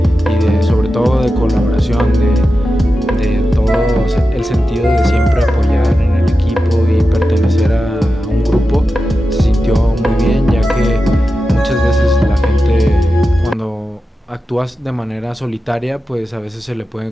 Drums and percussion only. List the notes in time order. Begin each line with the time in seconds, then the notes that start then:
0.04 kick, closed hi-hat
0.19 closed hi-hat
0.26 cross-stick
0.41 closed hi-hat
0.48 low bongo
0.62 closed hi-hat
0.70 kick
1.06 kick, closed hi-hat
1.28 closed hi-hat
1.49 closed hi-hat
1.57 low bongo
1.78 kick, closed hi-hat
1.93 closed hi-hat
2.00 cross-stick
2.14 closed hi-hat
2.36 closed hi-hat
2.44 kick
2.80 kick, closed hi-hat
3.02 closed hi-hat
3.09 cross-stick
3.23 closed hi-hat
3.52 kick, closed hi-hat
3.67 closed hi-hat
3.74 cross-stick
3.89 closed hi-hat
3.96 low bongo
4.11 closed hi-hat
4.18 kick
4.54 kick, closed hi-hat
4.76 closed hi-hat
4.98 closed hi-hat
5.05 low bongo
5.26 kick, closed hi-hat
5.41 closed hi-hat
5.48 cross-stick
5.63 closed hi-hat
5.85 closed hi-hat
5.91 kick
6.28 kick, closed hi-hat
6.49 closed hi-hat
6.56 cross-stick
6.71 closed hi-hat
7.00 kick, closed hi-hat
7.15 closed hi-hat
7.22 cross-stick
7.37 closed hi-hat
7.43 low bongo
7.58 closed hi-hat
7.65 kick
8.02 kick, closed hi-hat, low bongo
8.23 closed hi-hat
8.45 closed hi-hat
8.52 low bongo
8.74 kick, closed hi-hat
8.89 closed hi-hat
8.96 cross-stick
9.10 kick, closed hi-hat
9.32 closed hi-hat
9.40 kick
9.54 closed hi-hat
9.75 kick, closed hi-hat
9.97 closed hi-hat
10.05 cross-stick
10.19 closed hi-hat
10.26 low bongo
10.48 kick, low bongo
10.63 closed hi-hat
10.70 cross-stick
10.85 closed hi-hat
11.06 closed hi-hat, low bongo
11.13 kick
11.28 closed hi-hat
11.50 kick, closed hi-hat, low bongo
11.71 closed hi-hat
11.93 closed hi-hat
12.22 kick, low bongo
12.37 closed hi-hat
12.44 cross-stick
12.58 closed hi-hat
12.80 closed hi-hat
12.87 kick
13.02 closed hi-hat
13.23 kick, closed hi-hat
13.45 closed hi-hat